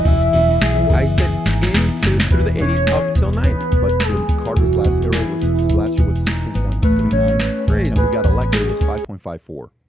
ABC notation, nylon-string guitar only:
X:1
M:4/4
L:1/8
Q:"Swing 16ths" 1/4=106
K:E
V:1 name="Nylon-string guitar"
E, B, G B, G D B, D | E, B, G B, D B,2 B, | E, B, G B,2 B, D B, | A, C B C G C G C |]